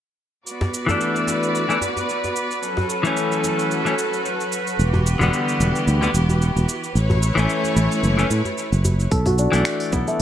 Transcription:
0.46 string section B3 F#4 B4 D5, synth texture B4, cabasa
0.61 djembe slap, djembe bass
0.74 cabasa
0.86 clean electric guitar E3 A3 D4, djembe bass, cabasa
1.01 cabasa
1.16 cabasa
1.27 djembe slap, cabasa
1.43 cabasa
1.55 cabasa
1.69 clean electric guitar E3 A3 D4, cabasa
1.81 djembe tone, cabasa
1.97 djembe tone, cabasa
2.09 cabasa
2.24 djembe tone, cabasa
2.36 cabasa
2.51 cabasa
2.63 string section F#3 C#4 F#4 A4, cabasa
2.77 djembe slap, djembe bass
2.90 cabasa
3.03 clean electric guitar E3 A3 C#4, cabasa
3.17 cabasa
3.32 cabasa
3.44 djembe slap, cabasa
3.59 cabasa
3.71 cabasa
3.85 clean electric guitar E3 A3 C#4, cabasa
3.99 cabasa
4.14 cabasa
4.26 cabasa
4.41 cabasa
4.52 cabasa
4.67 cabasa
4.79 fretless electric bass E1, string section E3 B3 G4, cabasa
4.93 djembe slap, djembe bass
5.07 cabasa
5.19 fretless electric bass E1, clean electric guitar D3 G3 B3, djembe bass, cabasa
5.33 cabasa
5.49 cabasa
5.60 fretless electric bass E1, djembe slap, cabasa
5.76 cabasa
5.87 fretless electric bass D2, cabasa
6.01 clean electric guitar D3 G3 B3, cabasa
6.14 fretless electric bass E1, djembe tone, cabasa
6.29 djembe tone, cabasa
6.42 cabasa
6.56 fretless electric bass E1, djembe tone, cabasa
6.69 cabasa
6.84 cabasa
6.95 fretless electric bass A1, string section A3 E4 B4 C#5, cabasa
7.10 djembe slap, djembe bass
7.23 cabasa
7.35 fretless electric bass A1, clean electric guitar E3 A3, cabasa
7.39 clean electric guitar C#4
7.50 cabasa
7.64 djembe tone, cabasa
7.76 fretless electric bass A1, djembe slap, cabasa
7.92 cabasa
8.03 fretless electric bass F#1, cabasa
8.17 clean electric guitar E3 A3 C#4, cabasa
8.30 fretless electric bass A2, cabasa
8.45 djembe tone, cabasa
8.58 cabasa
8.72 fretless electric bass F#1, cabasa
8.85 djembe bass, cabasa
9.00 cabasa
9.11 fretless electric bass B1, kora A4, kick, open hi-hat, cabasa
9.26 kora F#4, open hi-hat, djembe slap, djembe bass
9.38 kora D4, cabasa
9.52 fretless electric bass B1, clean electric guitar E3 A3, open hi-hat, cabasa
9.56 clean electric guitar D4
9.65 finger snap, open hi-hat, cabasa
9.80 open hi-hat
9.93 fretless electric bass B1, kora B3, kick, djembe slap, cabasa
10.08 kora A3, cabasa

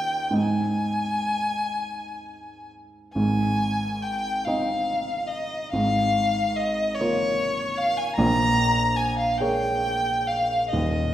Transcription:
Already playing: grand piano D#2 C#4 F4 D#5, violin G5
0.31 grand piano G#2 C4 D#4 D#5
0.37 violin G#5
3.14 grand piano G#1 G#2, violin G#5
4.02 violin G5
4.45 grand piano C4 D#4 D#5, violin F5
5.28 violin D#5
5.72 grand piano G#1 G#2, violin F5
6.56 violin D#5
6.95 violin C#5
7.00 grand piano A#3 F4 C#5
7.77 violin F5
7.97 violin G#5
8.14 grand piano A#1, violin A#5
8.19 grand piano A#2
8.96 violin G#5
9.18 violin F5
9.38 grand piano A#3 G#4 C#5, violin G5
10.27 violin F5
10.69 grand piano D#1 D#2, violin D#5

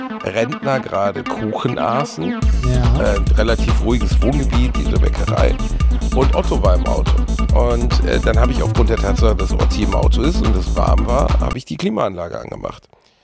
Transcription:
0.10 acid bass A3
0.20 high woodblock
0.42 acid bass B3
0.52 acid bass A3, high woodblock
0.63 acid bass A3
0.73 acid bass A3
0.94 high woodblock
1.05 acid bass A3
1.16 acid bass B3
1.26 acid bass C4, high woodblock
1.37 acid bass A3
1.68 acid bass B3, high woodblock
1.79 acid bass B3
1.89 acid bass A3
2.00 acid bass B3, high woodblock
2.21 acid bass B3
2.32 acid bass A3
2.42 acid bass A3, kick, closed hi-hat, crash, high woodblock
2.53 analog synth bass A1, closed hi-hat
2.63 analog synth bass A1, open hi-hat, high woodblock
2.74 analog synth bass A1, acid bass A3, closed hi-hat
2.85 acid bass B3, kick, clap, closed hi-hat
2.95 analog synth bass B1, acid bass C4, closed hi-hat, high woodblock
3.06 analog synth bass A1, acid bass A3, clap, open hi-hat
3.16 analog synth bass A1, closed hi-hat, high woodblock
3.27 kick, closed hi-hat
3.37 analog synth bass A1, acid bass B3, closed hi-hat
3.48 analog synth bass A1, acid bass A3, open hi-hat, high woodblock
3.58 analog synth bass A1, acid bass A3, closed hi-hat
3.69 acid bass A3, kick, clap, closed hi-hat, high woodblock
3.80 analog synth bass A1, closed hi-hat
3.90 analog synth bass A1, open hi-hat
4.01 analog synth bass A1, acid bass A3, closed hi-hat, high woodblock
4.11 acid bass B3, kick, closed hi-hat
4.22 analog synth bass A1, acid bass C4, closed hi-hat, high woodblock
4.32 analog synth bass A1, acid bass A3, open hi-hat
4.43 analog synth bass A1, closed hi-hat
4.54 kick, clap, closed hi-hat, high woodblock
4.64 analog synth bass A1, acid bass B3, closed hi-hat
4.75 analog synth bass A1, acid bass A3, open hi-hat, high woodblock
4.85 analog synth bass A1, acid bass A3, closed hi-hat
4.96 acid bass A3, kick, closed hi-hat
5.06 analog synth bass A1, closed hi-hat, high woodblock
5.17 analog synth bass A1, clap, open hi-hat
5.27 analog synth bass A2, acid bass A3, closed hi-hat, high woodblock
5.38 acid bass B3, kick, clap, closed hi-hat
5.49 analog synth bass E1, acid bass C4, closed hi-hat
5.59 analog synth bass E1, acid bass A3, open hi-hat, high woodblock
5.70 analog synth bass E1, closed hi-hat
5.80 kick, closed hi-hat, high woodblock
5.91 analog synth bass A1, acid bass B3, closed hi-hat
6.01 analog synth bass A1, acid bass A3, open hi-hat
6.12 analog synth bass A1, acid bass A3, closed hi-hat, high woodblock
6.22 acid bass A3, kick, clap, closed hi-hat
6.33 analog synth bass B1, closed hi-hat, high woodblock
6.44 analog synth bass A1, clap, open hi-hat
6.54 analog synth bass A1, acid bass A3, closed hi-hat
6.65 acid bass B3, kick, closed hi-hat, high woodblock
6.75 analog synth bass A1, acid bass C4, closed hi-hat
6.86 analog synth bass A1, acid bass A3, open hi-hat, high woodblock
6.96 analog synth bass A1, closed hi-hat
7.07 kick, clap, closed hi-hat
7.18 analog synth bass A1, acid bass B3, closed hi-hat, high woodblock
7.28 analog synth bass A1, acid bass A3, open hi-hat
7.39 analog synth bass A1, acid bass A3, closed hi-hat, high woodblock
7.49 acid bass A3, kick, closed hi-hat
7.60 analog synth bass A1, closed hi-hat
7.70 analog synth bass A1, open hi-hat, high woodblock
7.81 analog synth bass A1, acid bass A3, closed hi-hat
7.92 acid bass B3, kick, clap, closed hi-hat, high woodblock
8.02 analog synth bass A1, acid bass C4, closed hi-hat
8.13 analog synth bass A1, acid bass A3, open hi-hat
8.23 analog synth bass A1, closed hi-hat, high woodblock
8.34 kick, closed hi-hat
8.44 analog synth bass A1, acid bass B3, closed hi-hat, high woodblock
8.55 analog synth bass A1, acid bass G#3, clap, open hi-hat
8.65 analog synth bass A2, closed hi-hat
8.76 acid bass A3, kick, clap, closed hi-hat, high woodblock
8.87 analog synth bass A1, closed hi-hat
8.97 analog synth bass A1, open hi-hat, high woodblock
9.08 analog synth bass A1, acid bass B3, closed hi-hat
9.18 acid bass A3, kick, closed hi-hat, high woodblock
9.29 analog synth bass A1, closed hi-hat
9.39 analog synth bass A1, open hi-hat, high woodblock
9.50 analog synth bass A1, acid bass A3, closed hi-hat
9.61 acid bass B3, kick, clap, closed hi-hat
9.71 analog synth bass B1, acid bass C4, closed hi-hat, high woodblock
9.82 analog synth bass A1, acid bass A3, clap, open hi-hat
9.92 analog synth bass A1, closed hi-hat, high woodblock
10.03 kick, closed hi-hat
10.13 analog synth bass A1, acid bass B3, closed hi-hat
10.24 analog synth bass A1, acid bass A3, open hi-hat, high woodblock
10.34 analog synth bass A1, acid bass A3, closed hi-hat
10.45 acid bass A3, kick, clap, closed hi-hat, high woodblock
10.56 analog synth bass A1, closed hi-hat
10.66 analog synth bass A1, open hi-hat
10.77 analog synth bass A1, acid bass A3, closed hi-hat, high woodblock
10.87 acid bass B3, kick, closed hi-hat
10.98 analog synth bass A1, acid bass C4, closed hi-hat, high woodblock
11.08 analog synth bass A1, acid bass A3, open hi-hat
11.19 analog synth bass A1, closed hi-hat
11.30 kick, clap, closed hi-hat, high woodblock
11.40 analog synth bass A1, acid bass B3, closed hi-hat

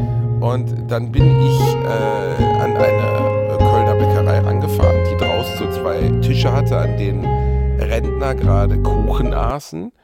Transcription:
Already playing: steel-string acoustic guitar A#2, upright bass A#2
1.17 steel-string acoustic guitar A#2 A#4, upright bass C3
1.60 steel-string acoustic guitar A#4
1.99 steel-string acoustic guitar G#4
2.38 upright bass G#2, steel-string acoustic guitar A#2 G#4
2.80 steel-string acoustic guitar C5
3.19 steel-string acoustic guitar C#4
3.59 upright bass G2, steel-string acoustic guitar A#2 G#4
4.00 steel-string acoustic guitar C#4
4.79 steel-string acoustic guitar F2 C5, upright bass F2
5.22 steel-string acoustic guitar F5
5.61 steel-string acoustic guitar G4
6.01 upright bass A#1, steel-string acoustic guitar F2
6.42 steel-string acoustic guitar G#4
6.84 steel-string acoustic guitar D#5
7.22 upright bass C2, steel-string acoustic guitar F2 G#4
8.04 steel-string acoustic guitar G4
8.43 upright bass G1, steel-string acoustic guitar F2
8.85 steel-string acoustic guitar G#4
9.25 steel-string acoustic guitar D#5

